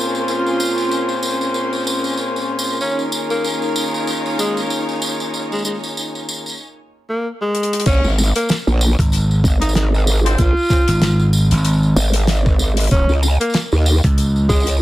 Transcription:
0.00 2.78 A#2 medium
0.00 2.77 C4 medium
0.00 2.78 C#4 medium
0.00 4.69 C#4 medium
0.00 2.78 F4 medium
0.00 2.78 G#4 medium
0.00 4.85 A#4 medium
0.00 2.77 C5 loud
0.00 6.60 G#5 medium
0.15 tambourine soft
0.28 1.18 F4 medium
0.28 tambourine soft
0.46 tambourine soft
0.60 tambourine medium
0.78 tambourine soft
0.91 tambourine soft
1.09 tambourine soft
1.23 tambourine medium
1.41 tambourine soft
1.54 tambourine soft
1.73 tambourine soft
1.75 tambourine soft
1.80 tambourine soft
1.82 tambourine soft
1.84 tambourine soft
1.87 tambourine medium
2.04 tambourine soft
2.18 tambourine soft
2.36 tambourine soft
2.59 tambourine medium
2.67 tambourine soft
2.80 6.60 D#3 medium
2.80 6.60 A#3 medium
2.80 6.60 C#4 medium
2.80 3.03 C#4 medium
2.80 6.60 D#4 medium
2.80 6.60 F4 medium
2.80 6.60 G#4 medium
2.80 6.60 A#4 loud
2.80 tambourine soft
2.95 6.60 C#5 medium
2.95 tambourine soft
3.12 tambourine medium
3.30 3.49 A#3 medium
3.30 tambourine soft
3.44 tambourine soft
3.62 tambourine soft
3.76 tambourine medium
3.94 tambourine soft
4.07 tambourine soft
4.26 tambourine soft
4.39 4.60 G#3 medium
4.39 tambourine medium
4.57 tambourine soft
4.70 tambourine soft
4.89 tambourine soft
5.02 tambourine medium
5.20 tambourine soft
5.34 tambourine soft
5.52 5.60 G#3 medium
5.52 tambourine soft
5.55 tambourine soft
5.59 tambourine soft
5.62 tambourine soft
5.65 5.77 G#3 medium
5.65 tambourine medium
5.65 tambourine soft
5.75 tambourine soft
5.79 tambourine soft
5.84 tambourine soft
5.97 tambourine soft
6.15 tambourine soft
6.29 tambourine medium
6.46 tambourine soft
6.49 tambourine soft
6.53 tambourine soft
6.55 tambourine soft
6.58 tambourine soft
7.10 7.28 A#3 medium
7.42 7.86 G#3 loud
7.55 closed hi-hat medium
7.63 closed hi-hat medium
7.73 closed hi-hat medium
7.80 closed hi-hat medium
7.86 8.01 A#1 loud
7.86 8.08 C#4 medium
7.86 kick loud
7.86 closed hi-hat medium
7.86 crash loud
7.86 tambourine soft
7.93 tambourine soft
7.97 tambourine soft
8.04 8.33 G#1 loud
8.04 tambourine soft
8.18 cross-stick soft
8.18 tambourine medium
8.36 8.54 A#3 loud
8.36 closed hi-hat medium
8.36 tambourine soft
8.49 snare loud
8.49 closed hi-hat medium
8.49 tambourine soft
8.67 8.96 A#1 medium
8.67 tambourine soft
8.81 tambourine medium
8.99 9.42 G#1 loud
8.99 kick loud
8.99 closed hi-hat medium
8.99 tambourine soft
9.12 closed hi-hat medium
9.12 tambourine soft
9.31 tambourine soft
9.44 10.37 G#1 loud
9.44 kick loud
9.44 cross-stick soft
9.44 tambourine medium
9.61 9.70 D#4 medium
9.61 closed hi-hat medium
9.61 tambourine soft
9.69 tambourine soft
9.75 9.87 D#4 medium
9.75 cross-stick soft
9.75 snare loud
9.75 closed hi-hat medium
9.94 tambourine soft
10.07 tambourine medium
10.25 10.40 C4 loud
10.25 10.40 C#4 medium
10.25 10.40 F4 medium
10.25 10.40 G#4 medium
10.25 10.40 C5 loud
10.25 closed hi-hat medium
10.25 tambourine soft
10.38 10.54 A#1 loud
10.38 11.28 F4 loud
10.38 kick loud
10.38 closed hi-hat medium
10.38 tambourine soft
10.57 tambourine soft
10.59 tambourine soft
10.61 tambourine soft
10.63 tambourine soft
10.65 tambourine soft
10.67 tambourine soft
10.69 10.82 C4 medium
10.69 10.82 C#4 medium
10.69 10.82 F4 medium
10.69 10.82 G#4 medium
10.69 10.82 C5 medium
10.69 kick loud
10.69 cross-stick soft
10.69 snare medium
10.69 tambourine soft
10.69 tambourine medium
10.88 11.49 G#1 loud
10.88 closed hi-hat medium
10.88 tambourine soft
11.02 snare loud
11.02 closed hi-hat medium
11.02 tambourine soft
11.19 tambourine soft
11.33 tambourine medium
11.51 11.94 G#1 loud
11.51 closed hi-hat medium
11.51 tambourine soft
11.58 tambourine soft
11.64 closed hi-hat medium
11.64 tambourine soft
11.73 tambourine soft
11.83 tambourine soft
11.96 12.89 G#1 medium
11.96 tambourine medium
12.13 closed hi-hat medium
12.13 tambourine soft
12.27 snare loud
12.27 closed hi-hat medium
12.27 tambourine soft
12.46 kick loud
12.46 cross-stick soft
12.46 tambourine soft
12.59 tambourine medium
12.77 closed hi-hat medium
12.77 tambourine soft
12.80 closed hi-hat medium
12.84 closed hi-hat medium
12.87 closed hi-hat soft
12.91 13.07 D#1 loud
12.91 13.13 C#4 loud
12.91 kick loud
12.91 closed hi-hat medium
12.91 tambourine soft
13.09 13.38 C#2 loud
13.09 tambourine soft
13.23 cross-stick soft
13.23 tambourine medium
13.40 13.59 A#3 loud
13.40 closed hi-hat medium
13.40 tambourine soft
13.50 tambourine soft
13.54 snare loud
13.54 closed hi-hat medium
13.54 tambourine soft
13.60 tambourine soft
13.72 14.01 D#2 loud
13.72 tambourine soft
13.86 tambourine medium
14.03 14.47 C#2 loud
14.03 kick loud
14.03 closed hi-hat medium
14.03 tambourine soft
14.18 closed hi-hat medium
14.18 tambourine soft
14.36 tambourine soft
14.49 14.81 C#2 medium
14.49 14.71 G#3 loud
14.49 kick loud
14.49 cross-stick soft
14.49 tambourine medium
14.56 tambourine soft
14.60 tambourine soft
14.67 closed hi-hat medium
14.67 tambourine soft
14.71 tambourine soft
14.77 tambourine soft

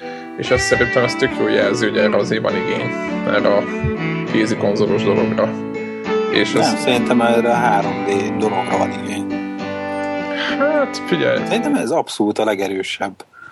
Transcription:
0.00 0.45 E3 medium
0.00 0.44 B3 medium
0.00 0.44 E4 medium
0.00 0.42 G4 medium
0.44 0.73 B3 soft
0.44 0.74 E4 soft
0.44 0.73 G4 soft
0.44 1.04 G4 loud
0.72 1.63 D3 medium
0.72 1.31 G3 medium
0.72 1.32 A3 medium
0.72 1.33 D4 medium
0.72 1.33 G4 medium
1.03 1.34 E4 medium
1.32 1.62 G3 medium
1.32 1.61 A3 medium
1.32 1.61 D4 medium
1.32 1.61 G4 medium
1.60 2.22 D3 medium
1.60 2.22 E3 medium
1.60 2.23 A3 medium
1.60 1.90 B3 medium
1.60 2.21 D4 medium
1.60 2.19 F#4 medium
1.91 2.20 A3 loud
2.20 2.49 A3 soft
2.20 2.49 D4 soft
2.20 2.50 F#4 medium
2.48 3.09 D3 medium
2.48 3.07 F#3 medium
2.48 3.09 A3 medium
2.48 3.10 D4 medium
2.48 3.10 F#4 medium
2.48 2.81 A4 medium
2.80 3.09 E4 medium
3.08 3.38 F#3 soft
3.08 3.38 A3 medium
3.08 3.40 D4 medium
3.08 3.37 D4 medium
3.08 3.36 F#4 medium
3.38 3.99 D3 medium
3.38 3.98 F#3 medium
3.38 3.99 A3 medium
3.38 3.69 B3 medium
3.38 3.97 D4 medium
3.38 3.95 F#4 medium
3.68 3.97 A3 medium
3.96 4.26 E3 medium
3.96 4.27 A3 soft
3.96 4.28 D4 soft
3.96 4.27 F#4 soft
4.27 4.60 B2 medium
4.27 4.86 C#3 medium
4.27 4.85 E3 medium
4.27 4.86 A3 medium
4.27 4.87 C#4 medium
4.27 4.88 A4 medium
4.58 4.86 A2 medium
4.86 5.44 A2 loud
4.86 5.16 E3 medium
4.86 5.16 A3 medium
4.86 5.16 C#4 medium
4.86 5.15 A4 medium
5.16 5.76 C#3 medium
5.16 5.76 E3 medium
5.16 5.76 A3 medium
5.16 5.75 C#4 medium
5.16 5.73 A4 medium
5.74 6.04 A3 soft
5.74 6.05 C#4 soft
5.74 6.04 A4 medium
6.04 6.64 D3 medium
6.04 6.62 G3 medium
6.04 6.63 A3 medium
6.04 6.64 D4 medium
6.04 6.65 G4 medium
6.04 6.36 A4 medium
6.35 6.63 E4 medium
6.63 6.93 G3 medium
6.63 6.93 A3 medium
6.63 6.92 D4 medium
6.63 6.96 D4 medium
6.63 6.93 G4 medium
6.94 7.54 D3 medium
6.94 7.53 E3 medium
6.94 7.53 A3 medium
6.94 7.26 B3 medium
6.94 7.54 D4 medium
6.94 7.51 F#4 medium
7.24 7.56 A3 medium
7.52 7.86 E3 medium
7.52 7.82 A3 soft
7.52 7.82 D4 soft
7.52 7.82 F#4 medium
7.81 8.41 G2 medium
7.81 8.14 B2 medium
7.81 8.41 D3 medium
7.81 8.39 G3 medium
7.81 8.40 B3 medium
7.81 8.41 D4 medium
7.81 8.42 G4 medium
8.13 8.41 A2 medium
8.40 8.99 B2 loud
8.40 8.70 G3 medium
8.40 8.70 B3 medium
8.40 8.70 D4 medium
8.40 8.69 G4 medium
8.70 9.31 G2 medium
8.70 9.30 D3 medium
8.70 9.30 G3 medium
8.70 9.30 B3 medium
8.70 9.29 D4 medium
8.70 9.29 G4 medium
9.30 9.58 G3 soft
9.30 9.58 B3 medium
9.30 9.59 D4 medium
9.30 9.60 G4 medium
9.58 10.18 G2 medium
9.58 10.18 D3 medium
9.58 10.17 G3 medium
9.58 10.18 B3 medium
9.58 10.78 D4 medium
9.58 10.19 D4 medium
9.58 10.20 G4 medium
10.18 10.48 G3 medium
10.18 10.48 B3 medium
10.18 10.47 D4 medium
10.18 10.47 G4 medium
10.48 11.08 G2 medium
10.48 11.08 D3 medium
10.48 11.10 G3 medium
10.48 11.08 B3 medium
10.48 11.07 D4 medium
10.48 11.07 G4 medium
10.77 11.37 B3 medium
11.07 11.37 G3 soft
11.07 11.37 B3 soft
11.07 11.38 D4 soft
11.07 11.37 G4 soft
11.35 11.74 C3 medium
11.35 11.74 E3 medium
11.35 11.74 A3 medium
11.35 11.74 C4 medium
11.35 11.74 E4 medium
11.35 11.74 G4 medium

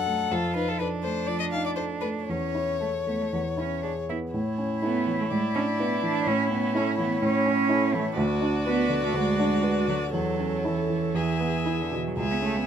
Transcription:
0.00 0.28 F#2 soft
0.00 0.34 D4 soft
0.00 0.21 A4 soft
0.00 0.33 A4 soft
0.00 0.33 F#5 medium
0.07 0.31 A3 soft
0.31 1.26 F2 soft
0.31 0.82 F4 soft
0.31 0.55 A4 medium
0.55 0.94 D#4 soft
0.55 0.70 B4 soft
0.68 0.79 A4 soft
0.79 2.31 D4 soft
0.79 1.19 A4 soft
0.79 0.88 B4 soft
1.03 1.43 A3 soft
1.03 1.28 C5 soft
1.27 1.68 F3 soft
1.27 1.39 D5 soft
1.40 1.45 D#5 soft
1.52 1.93 D#4 soft
1.52 1.65 F5 soft
1.66 1.71 D5 soft
1.76 2.18 A4 soft
1.76 1.84 C5 soft
2.01 2.28 A3 soft
2.01 2.09 B4 soft
2.25 3.30 E2 soft
2.25 4.04 C#5 soft
2.30 2.76 C#4 soft
2.55 2.96 E4 soft
2.80 2.89 A3 soft
2.80 3.22 A4 soft
3.07 3.33 A3 soft
3.07 3.23 B3 soft
3.22 3.32 A3 soft
3.32 4.31 E2 soft
3.32 3.40 B3 soft
3.57 3.82 C#4 soft
3.57 3.98 E4 soft
3.83 3.91 D4 soft
3.83 4.24 G#4 soft
4.09 4.34 B3 soft
4.09 4.18 E4 soft
4.33 5.28 A2 soft
4.33 8.14 E4 soft
4.33 5.32 C#5 soft
4.58 4.97 C#4 soft
4.82 5.22 B3 medium
4.82 5.04 E4 soft
4.82 5.05 A4 soft
5.06 5.31 E3 soft
5.20 5.31 A3 soft
5.31 6.24 A2 soft
5.31 5.40 G#3 soft
5.31 6.26 D5 soft
5.55 5.63 C#4 soft
5.55 5.94 D4 soft
5.79 6.02 B3 soft
5.79 6.01 E4 soft
5.79 6.01 B4 soft
6.02 6.27 E3 soft
6.02 6.29 D4 medium
6.26 7.20 A2 soft
6.26 6.50 C#4 medium
6.26 8.15 C#5 soft
6.51 6.77 B3 medium
6.51 6.89 C#4 soft
6.75 6.98 C#4 medium
6.75 6.96 E4 soft
6.75 6.97 A4 soft
6.98 7.23 E3 soft
6.98 7.23 B3 medium
7.22 8.15 A2 soft
7.22 7.96 C#4 medium
7.46 7.85 C#4 soft
7.69 7.91 E4 soft
7.69 7.92 A4 soft
7.94 8.18 E3 soft
7.94 8.19 A3 medium
8.17 9.11 D2 soft
8.17 10.09 F#4 soft
8.17 10.09 D5 soft
8.41 8.80 D4 soft
8.66 9.00 B3 medium
8.66 8.88 F#4 soft
8.66 8.88 B4 soft
8.89 9.29 D3 soft
9.04 9.17 A3 medium
9.14 10.10 D2 soft
9.14 9.89 G#3 medium
9.39 9.78 D4 soft
9.62 9.85 F#4 soft
9.62 9.85 B4 soft
9.88 10.13 D3 soft
9.88 9.97 F#3 soft
10.12 11.12 E2 soft
10.12 10.68 F#3 medium
10.12 11.17 A4 soft
10.12 11.17 C#5 soft
10.39 10.80 C#4 soft
10.65 11.82 E3 soft
10.65 10.87 E4 soft
10.65 10.88 A4 soft
10.89 11.15 E3 soft
11.14 12.14 E2 soft
11.14 11.97 G#4 soft
11.14 11.97 E5 soft
11.40 11.82 B3 soft
11.65 11.89 E4 soft
11.65 11.89 G#4 soft
11.81 11.95 D3 soft
11.92 12.17 B2 soft
11.92 12.08 E3 soft
12.07 12.17 F#3 soft
12.16 12.66 C#2 soft
12.16 12.23 G#3 soft
12.16 12.63 G#4 soft
12.16 12.64 E5 soft
12.32 12.36 B3 soft
12.42 12.58 A3 soft
12.42 12.66 C#4 soft
12.56 12.66 B3 soft

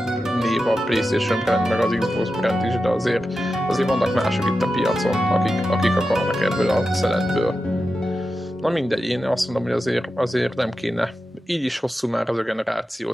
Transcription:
0.00 0.23 G#2 medium
0.06 0.23 B3 soft
0.06 0.23 C#4 soft
0.06 0.23 F#4 soft
0.06 0.12 F#5 medium
0.24 0.52 B3 medium
0.24 0.52 C#4 soft
0.24 0.52 F#4 medium
0.24 0.41 D5 medium
0.40 0.75 C#3 medium
0.40 0.59 C#5 medium
0.59 0.75 B3 soft
0.59 0.75 C#4 soft
0.59 0.75 F#4 soft
0.59 0.75 B4 medium
0.76 1.04 B3 medium
0.76 1.04 C#4 soft
0.76 1.04 F#4 medium
0.76 0.82 A4 medium
0.93 1.27 G#2 medium
0.93 1.30 B4 loud
1.10 1.25 B3 soft
1.10 1.26 C#4 soft
1.10 1.26 F#4 soft
1.27 1.41 B3 soft
1.27 1.42 C#4 medium
1.27 1.44 F4 medium
1.27 1.42 F#4 medium
1.45 1.79 F#2 medium
1.45 1.63 F#4 medium
1.61 1.78 F#3 soft
1.61 1.78 A3 soft
1.61 1.79 C#4 soft
1.61 1.80 D5 medium
1.79 2.08 F#3 soft
1.79 2.08 A3 soft
1.79 2.08 C#4 medium
1.79 1.87 C#5 medium
1.97 2.31 C#3 medium
2.02 2.32 B4 medium
2.15 2.31 F#3 soft
2.15 2.31 A3 soft
2.15 2.31 C#4 medium
2.32 2.60 F#3 medium
2.32 2.60 A3 soft
2.32 2.60 C#4 soft
2.32 2.39 A4 medium
2.49 2.83 F#2 medium
2.49 3.16 F#4 medium
2.66 2.84 F#3 soft
2.66 2.85 A3 soft
2.66 2.85 C#4 soft
2.85 3.13 F#3 soft
2.85 3.14 A3 soft
2.85 3.14 C#4 medium
3.02 3.37 C#3 medium
3.20 3.36 F#3 soft
3.20 3.37 A3 soft
3.20 3.37 C#4 soft
3.36 3.51 F#3 medium
3.36 3.52 A3 soft
3.36 3.52 C#4 soft
3.36 3.53 F4 medium
3.53 3.89 C#3 medium
3.53 3.73 F#4 medium
3.71 3.89 F#3 soft
3.71 3.88 B3 soft
3.71 3.89 C#4 soft
3.71 3.82 D5 medium
3.83 3.88 D5 medium
3.88 4.18 F#3 medium
3.88 4.18 B3 soft
3.88 4.18 C#4 medium
3.88 4.05 C#5 medium
4.06 4.41 G#2 medium
4.06 4.18 B4 medium
4.19 4.24 A4 medium
4.24 4.40 F#3 soft
4.24 4.40 B3 soft
4.24 4.41 C#4 medium
4.24 4.43 G#4 medium
4.41 4.70 F#3 medium
4.41 4.70 B3 soft
4.41 4.70 C#4 medium
4.41 4.47 C#5 medium
4.60 4.94 C#3 medium
4.60 4.85 B4 medium
4.78 4.93 F#3 soft
4.78 4.93 B3 soft
4.78 4.93 C#4 medium
4.85 4.95 A4 medium
4.94 5.22 F#3 soft
4.94 5.22 B3 soft
4.94 5.22 C#4 medium
4.94 5.11 G#4 medium
5.12 5.46 G#2 medium
5.12 5.48 F#4 medium
5.29 5.45 F#3 soft
5.29 5.46 B3 soft
5.29 5.46 C#4 medium
5.46 5.61 F#3 soft
5.46 5.61 B3 medium
5.46 5.61 C#4 medium
5.46 5.63 F4 medium
5.64 5.98 F#2 medium
5.64 5.81 F#4 medium
5.81 5.99 F#3 medium
5.81 6.00 A3 soft
5.81 6.00 C#4 soft
5.81 5.99 D5 loud
6.00 6.28 F#3 soft
6.00 6.29 A3 soft
6.00 6.29 C#4 medium
6.00 6.15 C#5 loud
6.15 6.52 C#3 medium
6.15 6.33 B4 medium
6.34 6.54 F#3 soft
6.34 6.55 A3 soft
6.34 6.55 C#4 soft
6.34 6.53 C#5 medium
6.51 6.83 F#3 medium
6.51 6.68 F5 medium
6.56 6.84 A3 soft
6.56 6.84 C#4 medium
6.69 7.07 F#2 medium
6.69 6.75 F#5 medium
6.77 6.85 F#5 medium
6.86 6.93 F#5 medium
6.91 7.08 F#3 soft
6.91 7.08 A3 soft
6.91 7.07 C#4 soft
6.91 7.02 F#5 medium
7.03 7.10 F#5 medium
7.08 7.39 F#3 medium
7.08 7.39 A3 soft
7.08 7.38 C#4 medium
7.13 7.19 F#5 medium
7.20 7.26 F#5 medium
7.26 7.64 C#3 medium
7.26 7.35 F#5 medium
7.46 7.63 F#3 soft
7.46 7.63 A3 soft
7.46 7.63 C#4 soft
7.64 11.27 F#2 medium
7.64 7.78 F#3 medium
7.64 7.80 A3 soft
7.64 7.80 C#4 medium
7.72 11.33 C#3 medium
7.80 11.40 F#3 medium
7.87 11.48 C#4 medium
7.95 11.56 A4 soft
8.02 11.63 F#5 medium

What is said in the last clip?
név a PlayStation brand, meg az Xbox brand is, de azért, azért vannak mások itt a piacon, akik, akik akarnak ebből a szeletből Na mindegy, én azt mondom, hogy azért, azért nem kéne. Így is hosszú már az a generáció.